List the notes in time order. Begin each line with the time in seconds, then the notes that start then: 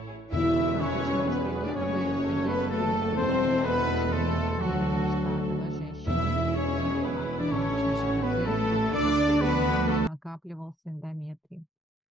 Already playing: A1 A2
0.08 G#4
0.31 E1 E2 E4 G#4 B4 E5 E6, tam-tam
0.79 C#4 E4 C#5 C#6
1.27 B3 G#4 B4 B5
1.64 D4 D5 D6
1.75 F#1 F#2 A3 C#4 F#4 C#5 C#6
2.24 A4
2.46 B3 B4 B5
2.69 A3 A4 A5
3.17 E1 E2 C4 A4 C5 C6
3.64 B3 B4 B5
4.12 A3 A4 C5 A5
4.59 D2 F#3 F#4 A4 F#5
6.06 E1 E2 E4 G#4 E5 E6
6.54 C#4 G#4 C#5 C#6
7.02 B3 B4 B5
7.39 D4 D5 D6
7.51 A1 C#4 A4 C#5 C#6
7.99 F#4
8.22 B3 B4 B5
8.45 A3 E4 A4 A5
8.93 D2 D4 F#4 D5 D6
9.40 B3 D4 B4 B5
9.88 A3 F#4 A4 A5